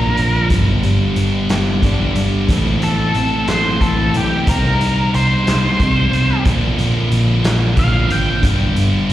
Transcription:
Already playing: A#1 A#2 D3 F3 A#3 D4 A#4
0.17 A#1 F3, closed hi-hat
0.50 G1 G2 D3 G3 B3 D4, kick, closed hi-hat
0.83 G1 G3, closed hi-hat
1.16 G1 B3, closed hi-hat
1.49 G1 G4, snare, closed hi-hat
1.82 G1 G2 D3 G3 B3 D4, kick, closed hi-hat
2.15 G1 G3, closed hi-hat
2.48 A1 A2 E3 A3 C4 E4, kick, closed hi-hat
2.81 A1 E3 A4, closed hi-hat
3.14 A1 C4, closed hi-hat
3.48 A1 A4 C5, snare, closed hi-hat
3.80 A1 A2 E3 A3 C4 E4 A4, kick, closed hi-hat
4.14 B1 E3 G4, closed hi-hat
4.47 C2 C3 G3 C4 D#4 A#4, kick, closed hi-hat
4.81 C2, closed hi-hat
5.14 C2 C5, closed hi-hat
5.47 C2, snare, closed hi-hat
5.79 C2 C3 G3 C4 D#4, kick, closed hi-hat
6.13 C2, closed hi-hat
6.45 A#1 A#2 D3 F3 A#3 D4, kick, closed hi-hat
6.78 A#1, closed hi-hat
7.12 A#1, closed hi-hat
7.44 A#1, snare, closed hi-hat
7.77 A#1 A#2 D3 F3 A#3 D4 F5, kick, closed hi-hat
8.10 G#1 G5, closed hi-hat
8.42 G1 G2 D3 G3 B3 D4, kick, closed hi-hat
8.76 G1, closed hi-hat
9.09 G1

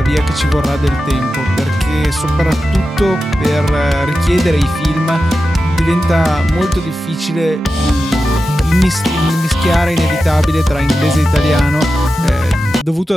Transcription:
Already playing: B1 C3 B3 D4 F#4 A4
0.05 B4, floor tom
0.17 D2 D3 A3 C4 F#4 A4, kick, ride
0.40 D2 C4 C5, ride
0.52 D5, kick
0.64 D2 A3, snare, ride
0.76 D2 C5
0.87 C4 F#4, kick, ride
0.99 D5
1.10 A2, kick, ride
1.22 D5
1.33 E4 B4, ride
1.46 F#2 F#4
1.57 F#2 C4 A4, snare, ride
1.69 C5, snare
1.81 D2 F#4 B4, kick, ride
2.03 D2 D3 A4 C5, kick, ride
2.16 D5
2.27 D2 C4, ride
2.39 B4
2.50 D2 A3 D5, snare, ride
2.62 D2 E5
2.75 C4, kick, ride
2.86 D5
2.97 A2 F#4, kick, ride
3.21 F#4 A4, ride
3.32 F#2 C5, kick
3.44 F#2 C4 A4, snare, ride
3.67 D2 E4 D5, kick, ride
3.80 F#4 B4
3.91 E2 E3 B4, kick, ride
4.15 E2 C4 D5, ride
4.27 E5, kick
4.37 E2 G3, snare, ride
4.50 E2 D5
4.61 C4 G4, kick, ride
4.75 D5
4.84 E3, kick, ride
4.97 D5
5.08 E4 B4, ride
5.21 E2
5.31 E2 C4 G4, snare, ride
5.44 B4
5.54 E2 E4 A4, kick, ride
5.78 E2 E3 B4, kick, ride
5.90 D5
6.02 E2 C4, ride
6.13 B4
6.24 E2 G3 D5, snare, ride
6.36 E2 E5
6.49 C4, kick, ride
6.61 D5, snare
6.72 kick, crash
7.66 D2 A3 C4 F#4 A4 D5, kick, crash
7.89 D2 C5, muted overdriven electric guitar stroke, kick, open hi-hat
8.11 A1 A3 C4 F#4 A4 E5, snare, open hi-hat
8.25 D5
8.36 A4, muted overdriven electric guitar stroke, open hi-hat
8.47 D3
8.59 D2 G4, muted overdriven electric guitar stroke, kick, open hi-hat
8.72 B4
8.82 G2 C5, muted overdriven electric guitar stroke, kick, open hi-hat
8.95 A4
9.05 D2 A3 C4 F#4 A4, snare, open hi-hat
9.17 D5
9.28 C5, muted overdriven electric guitar stroke, snare, open hi-hat
9.51 E2 G3 C4 E4 B4 C5, kick, open hi-hat
9.64 C5
9.74 E2 B4, muted overdriven electric guitar stroke, kick, open hi-hat
9.87 C5
9.97 E2 G3 C4 E4 C5, snare, open hi-hat
10.10 B4
10.20 E2 A4, muted overdriven electric guitar stroke, open hi-hat
10.32 E2
10.43 D5, muted overdriven electric guitar stroke, kick, open hi-hat
10.67 B1 C5, muted overdriven electric guitar stroke, kick, open hi-hat
10.78 B1 A4
10.89 G2 G3 C4 E4 B4 C5, snare
11.02 D5
11.13 E2, muted overdriven electric guitar stroke, snare, open hi-hat
11.26 A4
11.36 E2 B3 D4 G#4 B4 D5, kick, open hi-hat
11.58 E2 B4, muted overdriven electric guitar stroke, kick, open hi-hat
11.82 B1 B3 D4 G#4 B4 E5, snare, open hi-hat
11.96 D5
12.05 A4, muted overdriven electric guitar stroke, open hi-hat
12.17 E3
12.28 E2 G#4, muted overdriven electric guitar stroke, kick, open hi-hat
12.42 B4
12.51 G#2 C5, muted overdriven electric guitar stroke, kick, open hi-hat
12.65 B4
12.74 B1 B3 D4 G#4 B4, snare, open hi-hat

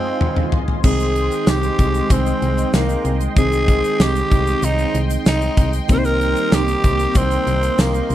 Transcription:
Already playing: G#3 C4 D#4 F4 D#5 G#5 C6
0.21 mid tom
0.36 mid tom
0.52 floor tom
0.68 floor tom
0.83 C2 D#3 G#3 C4 D#4 G#4 D#5 G5 C6, kick, crash, shaker
1.00 closed hi-hat, shaker
1.16 closed hi-hat
1.31 closed hi-hat, shaker
1.47 C2 G4, snare, tambourine, shaker
1.63 closed hi-hat, shaker
1.79 C2, kick, closed hi-hat
1.94 closed hi-hat, shaker
2.10 C2 C4, kick, closed hi-hat, shaker
2.26 closed hi-hat, shaker
2.42 C2, closed hi-hat
2.58 closed hi-hat, shaker
2.73 C2 A#3, snare, tambourine, shaker
2.89 closed hi-hat, shaker
3.05 C2, closed hi-hat, shaker
3.21 closed hi-hat, shaker
3.35 C2 D#3 G#3 C4 D#4 G#4, kick, closed hi-hat, shaker
3.52 closed hi-hat, shaker
3.68 kick, closed hi-hat
3.84 closed hi-hat, shaker
4.00 C2 G4, snare, tambourine, shaker
4.15 closed hi-hat, shaker
4.31 C2, kick, closed hi-hat
4.47 closed hi-hat, shaker
4.62 C2 D#4, closed hi-hat, shaker
4.79 closed hi-hat, shaker
4.94 C2, closed hi-hat
5.10 closed hi-hat, shaker
5.26 C2 D#4, snare, tambourine, shaker
5.41 closed hi-hat, shaker
5.57 C2, kick, closed hi-hat, shaker
5.73 closed hi-hat, shaker
5.88 C2 D#3 G3 A#3 C4 D#4 A#4 D#5, kick, closed hi-hat, shaker
5.98 C5
6.05 A#4, closed hi-hat, shaker
6.21 closed hi-hat
6.36 closed hi-hat, shaker
6.52 C2 G4, snare, tambourine, shaker
6.68 closed hi-hat, shaker
6.84 C2, kick, closed hi-hat
6.99 closed hi-hat, shaker
7.15 C2 C4, kick, closed hi-hat, shaker
7.31 closed hi-hat, shaker
7.47 C2, closed hi-hat
7.63 closed hi-hat, shaker
7.78 C2 A#3, snare, tambourine, shaker
7.94 closed hi-hat, shaker
8.10 C2, closed hi-hat, shaker

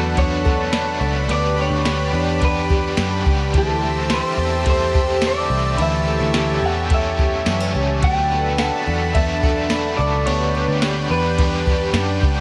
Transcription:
Already playing: E2 F#3 A3 B3 D4 F#4 A4 B4 F#5 B5 C#6
0.16 D3 A3 B3 C#5, kick, ride
0.20 B3 F#4
0.44 B3 F#4 A4, kick
0.50 A3
0.72 D3 A3 B3 D4 A5 B5, snare, ride, tambourine
0.77 F#4
1.00 C#2 B3 F#4 A4
1.06 A3
1.28 D2 D3 G3 B3 G4 B4 D5, ride
1.33 G4
1.56 B3 G4
1.61 G3 C#5
1.70 D2
1.84 D3 G3 B3 G4, snare, ride, tambourine
1.89 G4
2.12 E2 B3 D4 G4
2.18 G3
2.40 D3 G3 B3, kick, ride
2.44 B3 G4 B4
2.69 B3 G4, kick
2.75 G3
2.96 F#2 D3 G3 B3 D4, snare, ride, tambourine
3.01 G4
3.24 C#2 B3 G4, kick
3.30 G3
3.52 D2 D3 E3 G3 C4 E4 C5 E5 A5, kick, ride
3.57 A4
3.80 A3 E4 A4
3.85 C4
4.08 D3 G3 C4 E4 G4 C6, snare, ride, tambourine
4.12 A4 C5
4.36 E2 C4 E4 A4
4.42 C4
4.64 G3 A3 C4 E4, kick, ride
4.70 A4 C5
4.93 E4 G4 A4, kick
4.99 C4
5.21 D3 G3 C4 E4 A4, snare, ride, tambourine
5.27 D5
5.49 C2 E4 G4 A4
5.55 C4
5.77 D2 D3 E3 G3 C#4 G4 C#5 B5, ride
5.81 A4 E5
6.05 A3 C#4 A4
6.11 G3
6.20 D2
6.34 D3 E3 G3 C#4 G4, snare, ride, tambourine
6.38 A4
6.60 E2 C#4 A4
6.66 G3 F#5
6.88 E3 G3 A3 C#4, kick, ride
6.94 A4 E5
7.16 C#4 G4 A4, kick
7.22 G3
7.44 F#2 D3 E3 G3 B3 C#4, snare, ride, tambourine
7.49 A4
7.60 C#4
7.73 C#2 C#4 G4 A4
7.79 G3
8.01 D2 D3 F#3 A3 B3 D4 A4 G5 A5 B5, kick, ride
8.05 F#4
8.28 B3 F#4
8.34 A3
8.57 D3 F#3 A3 B3 F#4 A4 F#5 A5, snare, ride, tambourine
8.85 E2 B3 D4 F#4
8.90 A3
9.13 F#3 A3 B3 E5, kick, ride
9.17 B3 F#4
9.41 B3 F#4 A4, kick
9.47 A3
9.68 D3 F#3 A3 B3 D4 B5, snare, ride, tambourine
9.73 F#4
9.96 C#2 B3 F#4 A4 D5
10.02 A3
10.25 D2 D3 G3 B3 B4 C#5 G5, ride
10.29 G4
10.53 B3 G4
10.58 G3
10.68 D2
10.82 D3 G3 B3 G4, snare, ride, tambourine
11.09 E2 B3 D4 G4 B4
11.15 G3
11.37 D3 G3 B3 B5, kick, ride
11.41 B3 G4
11.66 B3 G4, kick
11.71 G3
11.93 F#2 D3 G3 B3 D4, snare, ride, tambourine
11.98 G4
12.21 C#2 B3 G4, kick
12.27 G3

